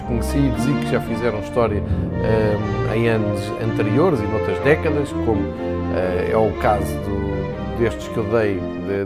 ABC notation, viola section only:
X:1
M:2/4
L:1/8
Q:1/4=121
K:Bb
V:1 name="Viola section"
[A,E]2 [B,D]2 | [B,D]2 [A,C] z | z [F,D]2 [F,D] | [F,F] [F,F] [F,F] [F,F] |
[F,F] [F,F]2 [F,F] | z [B,G] [A,F] [A,F] | z [A,G] [A,F] [A,F] | z [G,F] [G,E] [G,E] |
z [B,F] [A,F] [A,F] |]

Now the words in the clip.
conhecidos e que já fizeram história em anos anteriores e noutras décadas, como é o caso do, destes que eu dei, de,